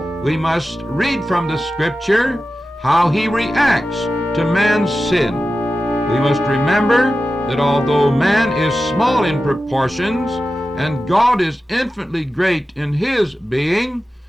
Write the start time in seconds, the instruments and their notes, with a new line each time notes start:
Already playing: tuba F2, trumpet A4 D5
0.26 trumpet C5
0.65 tuba A#1, trumpet A#4 D5
1.44 euphonium D3, french horn A#3, trumpet G5
1.85 trumpet F5
2.23 euphonium D3, french horn A#3, trumpet D5
2.63 trumpet D#5
3.02 tuba A#1, trumpet A#3 F4, french horn D4
3.82 euphonium A#3, french horn D4, trumpet D4 A#4
4.21 euphonium D4
4.58 trumpet C4 A4
5.13 trumpet A3 F4
5.31 french horn D4, trumpet D4 G#4, euphonium F4
6.06 euphonium D#4
6.43 euphonium D4
6.79 french horn C4, euphonium C4
7.16 euphonium A#3
7.53 tuba D#2, french horn A#3, trumpet A#3 G4, euphonium C4
8.30 euphonium A#3, trumpet D#4 C5
9.05 tuba C2, french horn C4, trumpet D4 A#4, euphonium D#4
9.43 euphonium D4
9.81 tuba F2, french horn C4, trumpet C4 A4, euphonium C4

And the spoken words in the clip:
we must read from the Scripture how He reacts to man's sin. We must remember that although man is small in proportions and God is infinitely great in His being,